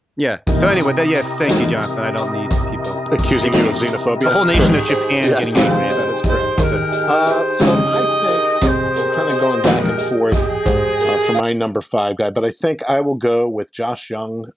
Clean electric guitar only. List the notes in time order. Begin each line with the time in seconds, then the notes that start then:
0.47 C3 E3 A#3 D#4
1.48 C3 E3 A#3 D#4
3.51 C3 E3 A#3 D#4
4.54 F2 D#3 G#3 C4
5.55 F2 D#3 G#3 C4
7.60 F2 D#3 G#3 C4
9.65 F2 D#3 G#3 C4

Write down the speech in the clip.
Yeah. So anyway, that, yes, thank you, Jonathan. I don't need people accusing you of xenophobia. The whole nation correct. of Japan yes, getting angry at me. That is correct. So, uh, so I think I'm kind of going back and forth uh, for my number five guy, but I think I will go with Josh Jung